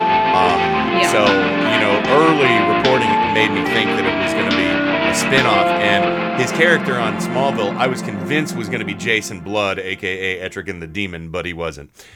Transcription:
Already playing: F3 G3 A3 C4 F4 G4 A4 E5 G5
0.11 A1 C4 F4 A4
0.47 G3 C4 F4 G4 A4 G5, kick, ride
0.73 C6
0.86 C2 C4 F4 A4, kick
1.25 F3 G3 C4 D4 F4 A4, snare, ride, tambourine
1.64 C4 E4 F4 A4
2.04 A#1 A#2 D3 F3 A#3 D4 G4 A#4, kick, ride
2.43 A#3 D4 F4 A#4
2.48 F3
2.84 A#2 D3 F3 A#3 D4 A4, snare, ride, tambourine
2.88 A#4
3.25 A#1 F3 A#3 D4 A#4, kick
3.65 C2 C3 E3 G3 A#3 E4 G4, kick, ride
3.70 A#4
4.07 G1 A#3 E4 A#4, kick
4.49 C3 G3 A#3 D4 E4 A#4, snare, ride, tambourine
4.93 G1 A#3 E4 A#4
5.31 F3
5.36 F1 C3 F3 G3 A3 F4 A4 F5, kick, snare, open hi-hat
5.43 C4 C5
5.48 F4 F5
5.52 A4

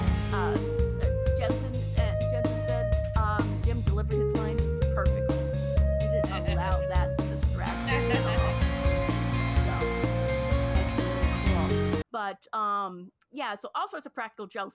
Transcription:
Already playing: F3 G#3 C#4 G#4 A#4
0.07 G#1, kick, crash
0.31 G#1 G#4, closed hi-hat
0.54 G#1 A#4, snare, closed hi-hat
0.79 A#1, kick, closed hi-hat
1.02 G#1 C5, kick, closed hi-hat
1.26 F#1, kick, closed hi-hat
1.49 G#1, snare, closed hi-hat
1.73 G#1, open hi-hat
1.97 G#1 D#5, kick, closed hi-hat
2.21 G#1 D#5, closed hi-hat
2.44 G#1, snare, closed hi-hat
2.68 A#1, closed hi-hat
2.92 G#1, kick, closed hi-hat
3.15 F#1, kick, closed hi-hat
3.39 G#1, snare, closed hi-hat
3.63 G#1, kick, open hi-hat
3.87 C#2, kick, closed hi-hat
4.10 C#2 G#4, closed hi-hat
4.34 C#2 A#4, snare, closed hi-hat
4.58 D#2, kick, closed hi-hat
4.81 C#2 C5, kick, closed hi-hat
5.06 C2, kick, snare, closed hi-hat
5.29 C#2, snare, closed hi-hat
5.53 C#2 C#5, open hi-hat
5.76 C#2 D#5, kick, closed hi-hat
6.00 C#2, closed hi-hat
6.24 C#2, snare, closed hi-hat
6.48 D#2 C#5, kick, closed hi-hat
6.71 C#2 C#5, kick, closed hi-hat
6.95 C2, kick, snare, closed hi-hat
7.19 C#2, snare, closed hi-hat
7.43 A#1, kick, open hi-hat
7.67 A#2 F3 A#3 C#4 F4 C5, closed hi-hat
7.90 A#1 A#3 C#4 F4 A#4 C5, closed hi-hat
8.13 A#1 A#2 F3 A#3 C#4 F4 A#4 C5, snare, closed hi-hat
8.37 A#1 A#3 C#4 D#4 F4 C5, kick, closed hi-hat
8.50 F4
8.60 A#1 A#3 C#4 F4 C5 C#5, kick, closed hi-hat
8.84 G#1 A#3 C#4 F4 C5, kick, snare, closed hi-hat
9.07 A#1 A#2 F3 A#3 C#4 F4 C5, snare, closed hi-hat
9.32 A#1 A#3 C#4 F4 C5, open hi-hat
9.56 A#1 A#2 F3 A#3 C#4 F4 C5, kick, closed hi-hat
9.78 A#1 A#3 C#4 F4 A#4 C5, closed hi-hat
10.02 A#1 A#2 F3 A#3 C#4 F4 C5, snare, closed hi-hat
10.27 C2 A#3 C#4 F4 C5, closed hi-hat
10.50 A#1 A#3 C#4 F4 C5 C#5, kick, closed hi-hat
10.74 G#1 A#3 C#4 D#4 F4 C5, kick, snare, closed hi-hat
10.89 F4
10.98 A#1 A#2 F3 A#3 C#4 F4 C5, snare, closed hi-hat
11.22 A#1 A#3 C#4 D#4 F4 C5, kick, open hi-hat
11.35 F4
11.46 F#1 F#3 C#4 D#4 A#4, kick, closed hi-hat
11.69 F#1 C#4 D#4 G#4 A#4, closed hi-hat
11.92 F#1 F#3 C#4 D#4 A#4, snare, closed hi-hat

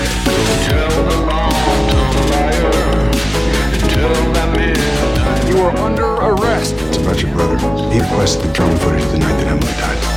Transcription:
Already playing: B1
0.26 C#4 F#4 A4 C#5
0.37 A1
0.48 G#1 C#4 F#4 A4 E5
0.87 F#1
0.96 C#4 F#4 A4 C#5
1.09 E5 C#6
1.28 D#5 B5
1.46 B1 C#5 A5
1.57 B1 A4 F#5
1.66 C#2 D#4 E4 G#4 C#5
2.04 G#1
2.15 D#4 E4 G#4 C#5
2.27 D#2
2.63 D#4 E4 G#4 C#5
2.75 C#2
2.85 A1 D#4 E4 G#4 C#5
3.24 G#1
3.34 D#4 E4 G#4 B4
3.46 C#2
3.83 C#2 D#4 E4 G#4 D#5
4.03 B1 B3 D#4 F#4 B4
4.43 F#1
4.52 B3 D#4 F#4 G#4
4.66 C#2
5.01 B3 D#4 F#4 C#5
5.15 B1
5.25 G#1 B3 D#4 F#4 C#5
5.63 F#1
5.73 B3 D#4 F#4 C#5
5.85 C#5 A5
6.03 B4 G#5
6.20 B1 A4 F#5
6.32 F#1 F#4 D#5
6.42 G#1 B3 D#4 G#4 B4
6.80 D#2
6.90 B3 D#4 G#4 B4
7.03 C#2
7.39 B3 D#4 G#4 B4 B5
7.50 B1 A5
7.62 G#1 B3 D#4 G#4 C#5 G#5
8.00 F#1 F#5
8.11 B3 D#4 G#4 B4
8.23 C#5
8.58 B1 B3 D#4 G#4 C#5 D#5
8.70 E1
8.81 F#1 C#4 F#4 A4 C#5
9.19 C#2
9.29 C#4 F#4 A4 C#5
9.40 B1

